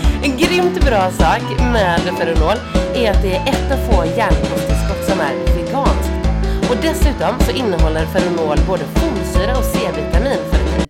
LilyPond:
<<
  \new Staff \with { instrumentName = "Clean electric guitar" } { \time 4/4 \key a \mixolydian \tempo 4 = 154 e''8 r2 r8 \tuplet 3/2 { b''8 r8 b''8 } | \tuplet 3/2 { a''8 b''8 a''8 fis''8 a''8 fis''8 e''8 fis''8 e''8 } cis''4 | r8 a''8 fis''8 e''8 cis''4. cis''8 | e''8 c''8 e''8 c''4. a'4~ |
a'8 g'4. a'2~ | a'4 r2. | cis''4 cis''8 e''8 cis''4 b'8 b'8 | }
  \new Staff \with { instrumentName = "Honky-tonk piano" } { \time 4/4 \key a \mixolydian <d'' fis'' a''>8 <d'' fis'' b''>8 <d'' fis'' a''>8 <d'' fis'' a''>8 <d'' fis'' b''>8 <d'' fis'' c'''>8 <d'' fis'' a''>8 <d'' fis'' b''>8 | <cis'' e'' a''>8 <cis'' e'' g''>8 <cis'' e'' a''>8 <cis'' e'' a''>8 <cis'' e'' g''>8 <cis'' e'' a''>8 <cis'' e'' fis''>8 <cis'' e'' fis''>8 | <cis'' e'' g''>8 <cis'' e'' a''>8 <cis'' e'' fis''>8 <cis'' e'' a''>8 <b' e'' gis''>8 <b' e'' gis''>8 <b' e'' b''>8 <b' e'' b''>8 | <cis'' e'' a''>8 <cis'' e'' a''>8 <cis'' e'' a''>8 <cis'' e'' a''>8 <cis'' e'' a''>8 <cis'' e'' a''>8 <cis'' e'' a''>8 <cis'' e'' a''>8 |
<cis'' e'' g''>8 <cis'' e'' fis''>8 <cis'' e'' fis''>8 <cis'' e'' b''>8 <cis'' e'' a''>8 <cis'' e'' g''>8 <cis'' e'' g''>8 <cis'' e'' a''>8 | <cis'' e'' a''>8 <cis'' e'' b''>8 <cis'' e'' b''>8 <cis'' e'' g''>8 <cis'' e'' a''>8 <cis'' e'' g''>8 <cis'' e'' a''>8 <cis'' e'' a''>8 | <cis'' e'' a''>8 <cis'' e'' g''>8 <cis'' e'' a''>8 <cis'' e'' a''>8 <cis'' e'' a''>8 <cis'' e'' g''>8 <cis'' e'' a''>8 <cis'' e'' b''>8 | }
  \new Staff \with { instrumentName = "Steel-string acoustic guitar" } { \time 4/4 \key a \mixolydian << { r4 <d a c' fis'>8 <c' fis'>8 r2 | r4 <e g cis' e'>8 <cis' e'>8 r4 <e g cis' e'>8 <cis' e'>8 | r2. <d gis b e'>8 <b e'>8 | r4 <e g cis' e'>8 <cis' e'>8 r4 <e g cis' e'>8 <cis' e'>8 |
r4 <e g cis' e'>8 <cis' e'>8 r4 <e g cis' e'>8 <cis' e'>8 | r4 <e g cis' e'>4 r4 <e g cis' e'>8 <cis' e'>8 | r4 <e g cis' e'>8 <cis' e'>8 r4 <e g cis' e'>8 <cis' e'>8 | } \\ { d2 c4 b4 | a,2 e,2 | g,4 fis,4 e,2 | a,2 e,2 |
a,2 e,2 | a,2 e,2 | a,2 e,2 | } >> }
  \new Staff \with { instrumentName = "Clean electric guitar" } { \clef bass \time 4/4 \key a \mixolydian <d a>4 <d b>8 <d b>8 <d a>4 <d b>8 <d b>8 | <a, e>4 <a, fis>8 <a, fis>8 <a, e>4 <a, fis>8 <a, fis>8 | <a, e>4 <a, fis>8 <a, fis>8 <e, b,>4 <e, cis>8 <e, cis>8 | <a, e>4 <a, fis>8 <a, fis>8 <a, e>4 <a, fis>8 <a, fis>8 |
<a, e>4 <a, fis>8 <a, fis>8 <a, e>4 <a, fis>8 <a, fis>8 | <a, e>4 <a, fis>8 <a, fis>8 <a, e>4 <a, fis>8 <a, fis>8 | <a, e>4 <a, fis>8 <a, fis>8 <a, e>4 <a, fis>8 <a, fis>8 | }
  \new Staff \with { instrumentName = "Upright bass" } { \clef bass \time 4/4 \key a \mixolydian d,4 fis,4 a,4 c4 | a,,8 e,8 g,4 e,4 cis,4 | a,,4 cis,4 e,,4 d,4 | a,,8 e,8 g,4 e,4 cis,4 |
a,,4 cis,4 e,4 g,4 | a,,8 e,8 g,4 e,4 cis,4 | a,,4 cis,4 e,4 cis,4 | }
  \new DrumStaff \with { instrumentName = "Drums" } \drummode { \time 4/4 <bd cymr>8 <cymr sn>8 <cymr sn>8 cymr8 <bd cymr sn>8 cymr8 <bd cymr sn>8 <cymr sn>8 | <bd cymr>8 <cymr sn>8 <cymr sn>8 cymr8 <bd cymr sn>8 cymr8 <bd cymr sn>8 <cymr sn>8 | <bd cymr>8 <cymr sn>8 <cymr sn>8 cymr8 \tuplet 3/2 { <bd sn>8 sn8 r8 <bd sn>8 sn8 sn8 } | <cymc bd>8 cymr8 <cymr sn>8 cymr8 <bd cymr>8 <cymr sn>8 <bd cymr sn>8 <cymr sn>8 |
<bd cymr>8 cymr8 <cymr sn>8 cymr8 <bd cymr sn>8 cymr8 <bd cymr sn>8 cymr8 | <bd cymr>8 <cymr sn>8 <cymr sn>8 cymr8 <bd cymr sn>8 <cymr sn>8 <bd cymr sn>8 <cymr sn>8 | <bd cymr>8 <cymr sn>8 <cymr sn>8 cymr8 <bd cymr>8 <cymr sn>8 \tuplet 3/2 { <bd sn>8 sn8 sn8 } | }
>>